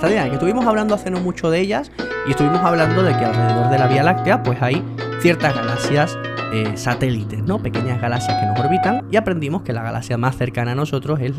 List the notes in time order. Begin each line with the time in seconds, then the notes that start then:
Already playing: E2 D#4 F#4
0.06 C#4, riq, frame drum
0.22 B3
0.61 riq, frame drum
0.89 riq, frame drum
1.16 riq, frame drum
1.44 riq
1.71 riq
1.99 E2 B4, riq, frame drum
2.11 A4
2.30 F#4
2.39 G#4
2.54 riq, frame drum
2.66 B4
2.77 A4, riq
2.82 frame drum
2.90 G#4
3.00 F#4
3.09 riq, frame drum
3.13 E4
3.25 F#4
3.33 E4, riq
3.49 F#4
3.64 riq
3.77 G#4
3.84 F#4
3.89 G#4, riq, frame drum
4.18 riq
4.45 riq, frame drum
4.74 riq, frame drum
4.98 A4, riq, frame drum
5.12 B4
5.27 riq
5.40 D#5, riq
5.50 C#5
5.55 riq
5.63 B4
5.68 riq
5.76 C#5
5.82 E2, riq, frame drum
5.87 D#5
5.96 C#5
6.24 D#5
6.37 E5, riq, frame drum
6.65 riq, frame drum
6.91 riq, frame drum
7.19 riq
7.47 riq
7.75 E5, riq, frame drum
8.16 F#5
8.29 G#5, riq, frame drum
8.56 F#5, riq, frame drum
8.83 E5, riq, frame drum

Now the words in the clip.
Tatiana, que estuvimos hablando hace no mucho de ellas y estuvimos hablando de que alrededor de la Vía Láctea pues hay ciertas galaxias eh, satélites, ¿no? Pequeñas galaxias que nos orbitan y aprendimos que la galaxia más cercana a nosotros es